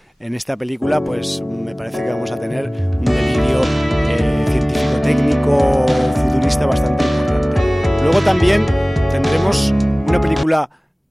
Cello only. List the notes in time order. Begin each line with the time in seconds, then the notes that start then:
3.09 F#4
3.38 E4
4.22 D4
5.04 B3
7.57 F#4
7.85 E4
8.68 C#4
9.46 A3
9.52 G#3